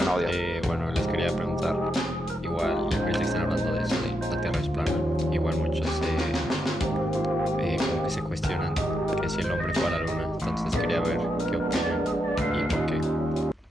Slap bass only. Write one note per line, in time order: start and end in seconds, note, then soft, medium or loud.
0.00 0.59 G#1 medium
0.63 0.93 E1 medium
0.96 2.58 F1 medium
2.58 2.88 A1 medium
2.91 4.53 A#1 medium
4.53 4.84 D2 medium
4.87 6.48 D#2 medium
6.48 6.79 G1 medium
6.81 8.41 G#1 medium
8.43 8.74 G1 medium
8.76 10.36 G#1 medium
10.41 10.71 A1 medium
10.73 12.33 A#1 medium
12.37 12.67 D2 medium
12.70 13.52 D#2 loud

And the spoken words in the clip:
un Oigan, audio. eh, bueno, les quería preguntar, igual, ya- ahorita que están hablando de eso, de la Tierra es plana, igual muchos se, eh, como que se cuestionan que si el hombre fue a la luna, entonces quería ver qué opinan y por qué.